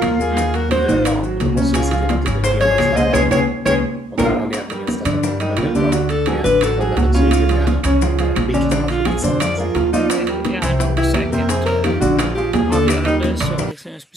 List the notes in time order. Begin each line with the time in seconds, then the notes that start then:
Already playing: F3 F4 A#4
0.02 D#2, high bongo, low bongo, high conga, high timbale, claves, maracas
0.19 A#3 F4 G#4 A#4, high bongo, high conga, maracas
0.37 D#3 D#4, high bongo, high conga, high timbale, maracas
0.54 F#3 F#4 A#4, high bongo, high conga, high timbale, maracas
0.71 F#4 C5, high bongo, high conga, high timbale, claves, maracas
0.88 G#1 D#3 D#4, high conga, maracas
1.05 high bongo, high conga, high timbale, claves, maracas
1.23 F#3 F#4, high bongo, high conga, maracas
1.40 C#2, high bongo, low bongo, high conga, high timbale, maracas
1.57 C#3 C#4, high bongo, high conga, maracas
1.74 F4 G#4, high bongo, high conga, high timbale, claves, maracas
1.91 F3 F4, high bongo, high conga, high timbale, maracas
2.09 high bongo, high conga, high timbale, maracas
2.26 G#1 C#3 C#4, high conga, high timbale, claves, maracas
2.44 G#4 C5, high bongo, high conga, maracas
2.61 F3 F4 G#4 C#5, high bongo, high conga, high timbale, maracas
2.78 C#2, high bongo, low bongo, high conga, high timbale, low timbale, claves, maracas
2.96 G#3 G#4 C5 D#5, high bongo, high conga, maracas
3.13 C#2 G#3 B3 C#4 G#4 C#5, low bongo, high conga, high timbale, claves, maracas
3.31 C#2 G#3 B3 C#4 G#4 C#5, low bongo, high conga, high timbale, claves, maracas
3.65 C#2 G#3 B3 C#4 G#4 C#5, low bongo, high conga, high timbale, claves, maracas
4.18 A#1 G#3 A#3 D4 F4 A#4, low bongo, high conga, high timbale, claves, maracas
4.53 high bongo, high conga, high timbale, claves, maracas
4.70 G3 G4 A#4, high bongo, high conga, high timbale, maracas
4.87 high bongo, high conga, high timbale, maracas
5.05 G2 D3 D4 D5, high conga, low conga, high timbale, claves, maracas
5.23 G3 D4 G4 A#4, high bongo, high conga, maracas
5.40 G3 D#4 G4 A#4, high bongo, high conga, high timbale, maracas
5.57 D2 F4, high bongo, low bongo, high conga, high timbale, claves, maracas
5.75 D3 D4 G4 D5, high bongo, high conga, maracas
5.92 D3 D4 F#4 D5, high bongo, high conga, high timbale, maracas
6.09 A4, high bongo, high conga, high timbale, maracas
6.26 F#3 F#4 G#4 A4, high bongo, high conga, high timbale, claves, maracas
6.44 A1 D3 D4 B4 D5, high conga, maracas
6.61 F#3 F#4 A4, high bongo, high conga, high timbale, claves, maracas
6.79 F#3 F#4 G#4 A4, high bongo, high conga, maracas
6.96 C#2 F#4, high bongo, low bongo, high conga, high timbale, low timbale, maracas
7.14 C#3 C#4 F4 C#5, high bongo, high conga, maracas
7.31 high bongo, high conga, high timbale, claves, maracas
7.49 F3 F4 G#4, high bongo, high conga, high timbale, maracas
7.67 high bongo, high conga, high timbale, maracas
7.83 C#2 C#3 C#4 C#5, high conga, low conga, high timbale, claves, maracas
8.02 F3 F4 G#4, high bongo, high conga, low conga, maracas
8.19 F3 F4 G#4, high bongo, high conga, high timbale, maracas
8.36 A#1, high bongo, low bongo, high conga, high timbale, claves, maracas
8.54 D3 C#4 D4 D5, high bongo, high conga, maracas
8.71 D3 D4 D5, high bongo, high conga, high timbale, maracas
8.88 F4, high bongo, high conga, high timbale, maracas
9.05 F3 F4 G#4, high bongo, high conga, high timbale, claves, maracas
9.22 F2 D3 D4 C5 D5, high conga, maracas
9.40 F3 F4 G#4 D5, high bongo, high conga, high timbale, claves, maracas
9.58 F3 F4 G#4 A#4, high bongo, high conga, maracas
9.75 D#2 F4, high bongo, low bongo, high conga, high timbale, maracas
9.93 F3 D#4 F4 D5, high bongo, high conga, maracas
10.10 high bongo, high timbale, claves, maracas
10.27 G3 G4 A#4, high bongo, high conga, high timbale, maracas
10.45 high bongo, high conga, high timbale, maracas
10.62 C2 C3 C4 C5, high conga, low conga, high timbale, claves, maracas
10.80 E3 E4 G4, high bongo, high conga, maracas
10.97 E3 E4 G4, high bongo, high conga, high timbale, maracas
11.14 F2 G4, high bongo, low bongo, high conga, high timbale, claves, maracas
11.31 C3 C4 A#4 C5, high bongo, high conga, maracas
11.49 C3 C4 G#4 C5, high bongo, high conga, high timbale, maracas
11.66 A#4, high bongo, high conga, high timbale, maracas
11.84 D#3 D#4 F4 G4, high bongo, high conga, high timbale, claves, maracas
12.00 A#1 D3 D4 F#4 D5, high conga, maracas
12.18 F3 F4 G#4, high bongo, high conga, high timbale, claves, maracas
12.35 F3 F4 G4 G#4, high bongo, maracas
12.39 high conga
12.53 D#2 G#4, high bongo, low bongo, high conga, high timbale, low timbale, maracas
12.71 D3 D4 A4 D5, high bongo, high conga, maracas
12.88 G4, high bongo, high conga, high timbale, claves, maracas
13.05 G3 D#4 G4 A#4, high bongo, high conga, high timbale, maracas
13.23 high bongo, high conga, high timbale, maracas
13.40 A#1 D3 D4 D5, high conga, low conga, high timbale, claves, maracas
13.58 G3 G4 A#4, high bongo, high conga, low conga, maracas